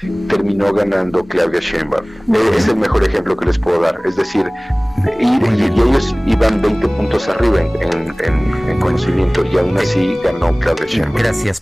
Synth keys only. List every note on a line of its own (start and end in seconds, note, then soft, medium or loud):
0.02 2.50 F#3 medium
0.02 2.51 A3 medium
0.02 2.52 C#4 medium
0.08 2.53 E4 medium
0.08 2.54 G#4 medium
2.52 5.36 F#3 medium
2.52 5.37 B3 medium
2.52 5.38 C#4 medium
2.58 5.38 D4 medium
2.58 5.39 A4 medium
3.99 4.17 B5 medium
4.18 4.33 G#5 medium
4.35 4.68 F#5 medium
4.70 5.04 F#5 medium
5.06 5.39 E5 medium
5.42 5.75 D5 medium
5.74 8.22 F#3 medium
5.74 8.23 A3 medium
5.74 8.24 C#4 medium
5.80 8.24 E4 medium
5.80 5.86 F#4 medium
5.88 8.29 G#5 medium
8.24 11.08 D3 medium
8.24 11.08 A3 medium
8.24 11.09 B3 medium
8.30 11.10 C#4 medium
8.30 11.11 F#4 medium